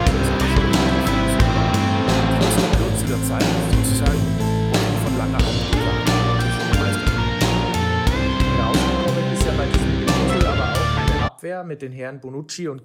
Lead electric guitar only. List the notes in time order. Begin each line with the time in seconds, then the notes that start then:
0.41 E4 E5
1.05 E4 E5
1.38 C4 C5
5.73 A#4
6.06 D5
6.39 G5
6.73 F5
7.18 A#4
7.74 A4
8.07 C5
10.07 D5
10.30 E5
10.52 F5
10.75 D5
10.97 A4
11.19 D5